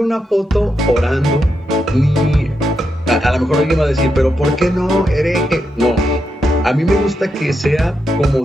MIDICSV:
0, 0, Header, 1, 6, 480
1, 0, Start_track
1, 0, Key_signature, 3, "major"
1, 0, Tempo, 455235
1, 540, Time_signature, 4, 2, 24, 8
1, 8857, End_track
2, 0, Start_track
2, 0, Title_t, "Tonewheel organ"
2, 0, Program_c, 0, 16
2, 828, Note_on_c, 0, 61, 90
2, 836, Note_on_c, 0, 64, 82
2, 840, Note_on_c, 0, 69, 96
2, 954, Note_off_c, 0, 61, 0
2, 958, Note_off_c, 0, 64, 0
2, 960, Note_off_c, 0, 69, 0
2, 1311, Note_on_c, 0, 61, 84
2, 1316, Note_on_c, 0, 64, 75
2, 1321, Note_on_c, 0, 69, 95
2, 1435, Note_off_c, 0, 61, 0
2, 1438, Note_off_c, 0, 64, 0
2, 1440, Note_off_c, 0, 69, 0
2, 1790, Note_on_c, 0, 61, 89
2, 1796, Note_on_c, 0, 64, 82
2, 1802, Note_on_c, 0, 69, 94
2, 1915, Note_off_c, 0, 61, 0
2, 1917, Note_off_c, 0, 64, 0
2, 1920, Note_off_c, 0, 69, 0
2, 2271, Note_on_c, 0, 61, 88
2, 2280, Note_on_c, 0, 64, 75
2, 2282, Note_on_c, 0, 69, 103
2, 2395, Note_off_c, 0, 61, 0
2, 2399, Note_off_c, 0, 64, 0
2, 2400, Note_off_c, 0, 69, 0
2, 2749, Note_on_c, 0, 61, 94
2, 2753, Note_on_c, 0, 64, 83
2, 2761, Note_on_c, 0, 69, 97
2, 2873, Note_off_c, 0, 61, 0
2, 2876, Note_off_c, 0, 64, 0
2, 2879, Note_off_c, 0, 69, 0
2, 3230, Note_on_c, 0, 61, 87
2, 3237, Note_on_c, 0, 64, 82
2, 3241, Note_on_c, 0, 69, 101
2, 3354, Note_off_c, 0, 61, 0
2, 3357, Note_off_c, 0, 64, 0
2, 3359, Note_off_c, 0, 69, 0
2, 3714, Note_on_c, 0, 61, 94
2, 3720, Note_on_c, 0, 64, 81
2, 3728, Note_on_c, 0, 69, 102
2, 3836, Note_off_c, 0, 61, 0
2, 3838, Note_off_c, 0, 64, 0
2, 3843, Note_off_c, 0, 69, 0
2, 4193, Note_on_c, 0, 61, 89
2, 4198, Note_on_c, 0, 64, 80
2, 4204, Note_on_c, 0, 69, 100
2, 4315, Note_off_c, 0, 61, 0
2, 4317, Note_off_c, 0, 64, 0
2, 4321, Note_off_c, 0, 69, 0
2, 4671, Note_on_c, 0, 62, 92
2, 4677, Note_on_c, 0, 66, 85
2, 4683, Note_on_c, 0, 69, 103
2, 4794, Note_off_c, 0, 62, 0
2, 4797, Note_off_c, 0, 66, 0
2, 4800, Note_off_c, 0, 69, 0
2, 5159, Note_on_c, 0, 62, 86
2, 5164, Note_on_c, 0, 66, 79
2, 5172, Note_on_c, 0, 69, 101
2, 5278, Note_off_c, 0, 62, 0
2, 5280, Note_off_c, 0, 66, 0
2, 5284, Note_off_c, 0, 69, 0
2, 5633, Note_on_c, 0, 62, 89
2, 5639, Note_on_c, 0, 66, 83
2, 5647, Note_on_c, 0, 69, 98
2, 5755, Note_off_c, 0, 62, 0
2, 5758, Note_off_c, 0, 66, 0
2, 5762, Note_off_c, 0, 69, 0
2, 6115, Note_on_c, 0, 62, 87
2, 6119, Note_on_c, 0, 66, 78
2, 6126, Note_on_c, 0, 69, 93
2, 6236, Note_off_c, 0, 62, 0
2, 6238, Note_off_c, 0, 66, 0
2, 6241, Note_off_c, 0, 69, 0
2, 6294, Note_on_c, 0, 62, 98
2, 6301, Note_on_c, 0, 66, 104
2, 6307, Note_on_c, 0, 69, 108
2, 6495, Note_off_c, 0, 62, 0
2, 6499, Note_off_c, 0, 66, 0
2, 6502, Note_off_c, 0, 69, 0
2, 6773, Note_on_c, 0, 62, 103
2, 6777, Note_on_c, 0, 66, 96
2, 6786, Note_on_c, 0, 69, 105
2, 6975, Note_off_c, 0, 62, 0
2, 6977, Note_off_c, 0, 66, 0
2, 6982, Note_off_c, 0, 69, 0
2, 7252, Note_on_c, 0, 62, 93
2, 7258, Note_on_c, 0, 66, 98
2, 7265, Note_on_c, 0, 69, 93
2, 7454, Note_off_c, 0, 62, 0
2, 7457, Note_off_c, 0, 66, 0
2, 7462, Note_off_c, 0, 69, 0
2, 8508, Note_on_c, 0, 61, 87
2, 8513, Note_on_c, 0, 64, 80
2, 8519, Note_on_c, 0, 69, 94
2, 8634, Note_off_c, 0, 61, 0
2, 8636, Note_off_c, 0, 64, 0
2, 8639, Note_off_c, 0, 69, 0
2, 8857, End_track
3, 0, Start_track
3, 0, Title_t, "Hollow-body jazz guitar"
3, 0, Program_c, 1, 26
3, 825, Note_on_c, 1, 52, 84
3, 834, Note_on_c, 1, 57, 88
3, 837, Note_on_c, 1, 61, 91
3, 846, Note_on_c, 1, 69, 91
3, 924, Note_off_c, 1, 52, 0
3, 929, Note_off_c, 1, 57, 0
3, 930, Note_off_c, 1, 61, 0
3, 935, Note_off_c, 1, 69, 0
3, 1300, Note_on_c, 1, 52, 90
3, 1306, Note_on_c, 1, 57, 81
3, 1314, Note_on_c, 1, 61, 84
3, 1320, Note_on_c, 1, 69, 92
3, 1402, Note_off_c, 1, 52, 0
3, 1405, Note_off_c, 1, 57, 0
3, 1409, Note_off_c, 1, 61, 0
3, 1412, Note_off_c, 1, 69, 0
3, 1777, Note_on_c, 1, 52, 84
3, 1785, Note_on_c, 1, 57, 94
3, 1785, Note_on_c, 1, 61, 96
3, 1795, Note_on_c, 1, 69, 99
3, 1880, Note_off_c, 1, 52, 0
3, 1884, Note_off_c, 1, 57, 0
3, 1884, Note_off_c, 1, 61, 0
3, 1889, Note_off_c, 1, 69, 0
3, 2274, Note_on_c, 1, 52, 81
3, 2277, Note_on_c, 1, 57, 88
3, 2285, Note_on_c, 1, 61, 87
3, 2290, Note_on_c, 1, 69, 83
3, 2368, Note_off_c, 1, 52, 0
3, 2370, Note_off_c, 1, 57, 0
3, 2374, Note_off_c, 1, 61, 0
3, 2377, Note_off_c, 1, 69, 0
3, 2744, Note_on_c, 1, 52, 97
3, 2758, Note_on_c, 1, 57, 97
3, 2759, Note_on_c, 1, 61, 103
3, 2770, Note_on_c, 1, 69, 97
3, 2843, Note_off_c, 1, 52, 0
3, 2850, Note_off_c, 1, 57, 0
3, 2851, Note_off_c, 1, 61, 0
3, 2856, Note_off_c, 1, 69, 0
3, 3229, Note_on_c, 1, 52, 81
3, 3241, Note_on_c, 1, 61, 93
3, 3242, Note_on_c, 1, 57, 82
3, 3247, Note_on_c, 1, 69, 91
3, 3325, Note_off_c, 1, 52, 0
3, 3332, Note_off_c, 1, 57, 0
3, 3332, Note_off_c, 1, 61, 0
3, 3334, Note_off_c, 1, 69, 0
3, 3720, Note_on_c, 1, 52, 86
3, 3723, Note_on_c, 1, 57, 84
3, 3729, Note_on_c, 1, 61, 96
3, 3732, Note_on_c, 1, 69, 89
3, 3811, Note_off_c, 1, 52, 0
3, 3812, Note_off_c, 1, 57, 0
3, 3815, Note_off_c, 1, 61, 0
3, 3817, Note_off_c, 1, 69, 0
3, 4188, Note_on_c, 1, 57, 88
3, 4189, Note_on_c, 1, 52, 82
3, 4192, Note_on_c, 1, 61, 91
3, 4199, Note_on_c, 1, 69, 90
3, 4285, Note_off_c, 1, 52, 0
3, 4285, Note_off_c, 1, 57, 0
3, 4287, Note_off_c, 1, 61, 0
3, 4290, Note_off_c, 1, 69, 0
3, 4668, Note_on_c, 1, 57, 81
3, 4671, Note_on_c, 1, 62, 86
3, 4682, Note_on_c, 1, 66, 90
3, 4684, Note_on_c, 1, 69, 98
3, 4765, Note_off_c, 1, 57, 0
3, 4766, Note_off_c, 1, 62, 0
3, 4772, Note_off_c, 1, 66, 0
3, 4773, Note_off_c, 1, 69, 0
3, 5161, Note_on_c, 1, 57, 75
3, 5166, Note_on_c, 1, 62, 80
3, 5173, Note_on_c, 1, 66, 85
3, 5174, Note_on_c, 1, 69, 89
3, 5251, Note_off_c, 1, 57, 0
3, 5253, Note_off_c, 1, 62, 0
3, 5257, Note_off_c, 1, 66, 0
3, 5257, Note_off_c, 1, 69, 0
3, 5630, Note_on_c, 1, 57, 89
3, 5635, Note_on_c, 1, 62, 89
3, 5642, Note_on_c, 1, 66, 90
3, 5647, Note_on_c, 1, 69, 89
3, 5726, Note_off_c, 1, 57, 0
3, 5728, Note_off_c, 1, 62, 0
3, 5731, Note_off_c, 1, 66, 0
3, 5734, Note_off_c, 1, 69, 0
3, 6121, Note_on_c, 1, 57, 81
3, 6127, Note_on_c, 1, 62, 86
3, 6132, Note_on_c, 1, 66, 92
3, 6132, Note_on_c, 1, 69, 97
3, 6211, Note_off_c, 1, 57, 0
3, 6214, Note_off_c, 1, 62, 0
3, 6216, Note_off_c, 1, 66, 0
3, 6217, Note_off_c, 1, 69, 0
3, 6297, Note_on_c, 1, 57, 98
3, 6302, Note_on_c, 1, 62, 98
3, 6310, Note_on_c, 1, 66, 107
3, 6317, Note_on_c, 1, 69, 103
3, 6496, Note_off_c, 1, 57, 0
3, 6500, Note_off_c, 1, 62, 0
3, 6504, Note_off_c, 1, 66, 0
3, 6508, Note_off_c, 1, 69, 0
3, 6778, Note_on_c, 1, 57, 99
3, 6782, Note_on_c, 1, 62, 95
3, 6792, Note_on_c, 1, 66, 92
3, 6795, Note_on_c, 1, 69, 97
3, 6977, Note_off_c, 1, 57, 0
3, 6980, Note_off_c, 1, 62, 0
3, 6985, Note_off_c, 1, 66, 0
3, 6987, Note_off_c, 1, 69, 0
3, 7249, Note_on_c, 1, 57, 103
3, 7264, Note_on_c, 1, 66, 98
3, 7265, Note_on_c, 1, 62, 95
3, 7270, Note_on_c, 1, 69, 98
3, 7452, Note_off_c, 1, 57, 0
3, 7461, Note_off_c, 1, 62, 0
3, 7461, Note_off_c, 1, 66, 0
3, 7464, Note_off_c, 1, 69, 0
3, 8507, Note_on_c, 1, 57, 80
3, 8512, Note_on_c, 1, 61, 80
3, 8516, Note_on_c, 1, 64, 84
3, 8525, Note_on_c, 1, 69, 89
3, 8605, Note_off_c, 1, 57, 0
3, 8608, Note_off_c, 1, 61, 0
3, 8609, Note_off_c, 1, 64, 0
3, 8614, Note_off_c, 1, 69, 0
3, 8857, End_track
4, 0, Start_track
4, 0, Title_t, "Upright bass"
4, 0, Program_c, 2, 32
4, 536, Note_on_c, 2, 33, 107
4, 945, Note_off_c, 2, 33, 0
4, 1023, Note_on_c, 2, 40, 101
4, 1429, Note_off_c, 2, 40, 0
4, 1499, Note_on_c, 2, 40, 95
4, 1906, Note_off_c, 2, 40, 0
4, 1985, Note_on_c, 2, 32, 89
4, 2389, Note_off_c, 2, 32, 0
4, 2464, Note_on_c, 2, 33, 103
4, 2869, Note_off_c, 2, 33, 0
4, 2949, Note_on_c, 2, 40, 97
4, 3352, Note_off_c, 2, 40, 0
4, 3428, Note_on_c, 2, 40, 92
4, 3831, Note_off_c, 2, 40, 0
4, 3905, Note_on_c, 2, 37, 96
4, 4309, Note_off_c, 2, 37, 0
4, 4389, Note_on_c, 2, 38, 107
4, 4792, Note_off_c, 2, 38, 0
4, 4868, Note_on_c, 2, 33, 85
4, 5271, Note_off_c, 2, 33, 0
4, 5345, Note_on_c, 2, 33, 98
4, 5749, Note_off_c, 2, 33, 0
4, 5820, Note_on_c, 2, 37, 90
4, 6226, Note_off_c, 2, 37, 0
4, 6298, Note_on_c, 2, 38, 105
4, 6497, Note_off_c, 2, 38, 0
4, 6780, Note_on_c, 2, 38, 110
4, 6978, Note_off_c, 2, 38, 0
4, 7257, Note_on_c, 2, 38, 96
4, 7457, Note_off_c, 2, 38, 0
4, 8217, Note_on_c, 2, 33, 103
4, 8626, Note_off_c, 2, 33, 0
4, 8698, Note_on_c, 2, 40, 91
4, 8857, Note_off_c, 2, 40, 0
4, 8857, End_track
5, 0, Start_track
5, 0, Title_t, "Muted hollow-body jazz guitar strokes"
5, 1017, Note_on_c, 9, 29, 33
5, 1122, Note_off_c, 9, 29, 0
5, 2938, Note_on_c, 9, 29, 37
5, 3043, Note_off_c, 9, 29, 0
5, 4867, Note_on_c, 9, 29, 33
5, 4972, Note_off_c, 9, 29, 0
5, 8695, Note_on_c, 9, 29, 37
5, 8801, Note_off_c, 9, 29, 0
5, 8857, End_track
6, 0, Start_track
6, 0, Title_t, "Drums"
6, 537, Note_on_c, 9, 36, 112
6, 642, Note_off_c, 9, 36, 0
6, 830, Note_on_c, 9, 42, 82
6, 936, Note_off_c, 9, 42, 0
6, 1016, Note_on_c, 9, 37, 107
6, 1121, Note_off_c, 9, 37, 0
6, 1309, Note_on_c, 9, 42, 92
6, 1414, Note_off_c, 9, 42, 0
6, 1500, Note_on_c, 9, 36, 111
6, 1605, Note_off_c, 9, 36, 0
6, 1795, Note_on_c, 9, 42, 85
6, 1901, Note_off_c, 9, 42, 0
6, 1977, Note_on_c, 9, 37, 117
6, 2082, Note_off_c, 9, 37, 0
6, 2273, Note_on_c, 9, 42, 86
6, 2378, Note_off_c, 9, 42, 0
6, 2461, Note_on_c, 9, 36, 120
6, 2567, Note_off_c, 9, 36, 0
6, 2760, Note_on_c, 9, 42, 84
6, 2865, Note_off_c, 9, 42, 0
6, 2938, Note_on_c, 9, 37, 106
6, 3044, Note_off_c, 9, 37, 0
6, 3239, Note_on_c, 9, 42, 96
6, 3344, Note_off_c, 9, 42, 0
6, 3423, Note_on_c, 9, 36, 111
6, 3528, Note_off_c, 9, 36, 0
6, 3726, Note_on_c, 9, 42, 88
6, 3832, Note_off_c, 9, 42, 0
6, 3902, Note_on_c, 9, 37, 123
6, 4007, Note_off_c, 9, 37, 0
6, 4198, Note_on_c, 9, 42, 84
6, 4303, Note_off_c, 9, 42, 0
6, 4386, Note_on_c, 9, 36, 119
6, 4491, Note_off_c, 9, 36, 0
6, 4687, Note_on_c, 9, 42, 82
6, 4793, Note_off_c, 9, 42, 0
6, 4864, Note_on_c, 9, 37, 109
6, 4969, Note_off_c, 9, 37, 0
6, 5158, Note_on_c, 9, 42, 89
6, 5263, Note_off_c, 9, 42, 0
6, 5344, Note_on_c, 9, 36, 110
6, 5449, Note_off_c, 9, 36, 0
6, 5639, Note_on_c, 9, 42, 84
6, 5744, Note_off_c, 9, 42, 0
6, 5820, Note_on_c, 9, 37, 110
6, 5926, Note_off_c, 9, 37, 0
6, 6114, Note_on_c, 9, 42, 85
6, 6219, Note_off_c, 9, 42, 0
6, 6299, Note_on_c, 9, 36, 111
6, 6299, Note_on_c, 9, 38, 108
6, 6299, Note_on_c, 9, 49, 88
6, 6405, Note_off_c, 9, 36, 0
6, 6405, Note_off_c, 9, 38, 0
6, 6405, Note_off_c, 9, 49, 0
6, 6777, Note_on_c, 9, 36, 111
6, 6777, Note_on_c, 9, 38, 106
6, 6882, Note_off_c, 9, 38, 0
6, 6883, Note_off_c, 9, 36, 0
6, 7256, Note_on_c, 9, 36, 106
6, 7258, Note_on_c, 9, 38, 109
6, 7258, Note_on_c, 9, 49, 82
6, 7361, Note_off_c, 9, 36, 0
6, 7363, Note_off_c, 9, 38, 0
6, 7363, Note_off_c, 9, 49, 0
6, 7736, Note_on_c, 9, 38, 56
6, 7841, Note_off_c, 9, 38, 0
6, 7893, Note_on_c, 9, 45, 69
6, 7998, Note_off_c, 9, 45, 0
6, 8053, Note_on_c, 9, 43, 106
6, 8158, Note_off_c, 9, 43, 0
6, 8209, Note_on_c, 9, 42, 75
6, 8213, Note_on_c, 9, 36, 111
6, 8314, Note_off_c, 9, 42, 0
6, 8318, Note_off_c, 9, 36, 0
6, 8504, Note_on_c, 9, 42, 77
6, 8609, Note_off_c, 9, 42, 0
6, 8681, Note_on_c, 9, 37, 102
6, 8687, Note_on_c, 9, 42, 64
6, 8697, Note_on_c, 9, 36, 110
6, 8787, Note_off_c, 9, 37, 0
6, 8792, Note_off_c, 9, 42, 0
6, 8802, Note_off_c, 9, 36, 0
6, 8857, End_track
0, 0, End_of_file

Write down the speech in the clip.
una foto orando, ni a, lo mejor alguien va a decir, pero ¿por qué no, hereje? No, a mí me gusta que sea como